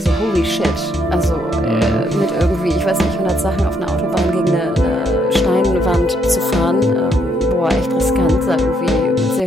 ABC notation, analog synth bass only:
X:1
M:4/4
L:1/16
Q:1/4=102
K:Ddor
V:1 name="Analog synth bass" clef=bass
D,, z D,, z D,, z D,, D,, D,, z D,, z D,, z D, z | D,, z D,, z D,, z D,, D,, D,, z D,, z D,, z D, z | A,,, z A,,, z A,,, z A,,, A,,, A,,, z A,,, z A,,, z A,, z | A,,, z A,,, z A,,, z A,,, A,,, A,,, z A,,, z A,,, z A,, z |]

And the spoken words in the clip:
so holy shit. Also äh, mhm. mit irgendwie, ich weiß nicht, 100 Sachen auf einer Autobahn gegen eine, eine Steinwand zu fahren, ähm, boah, echt riskant, da irgendwie mit sehr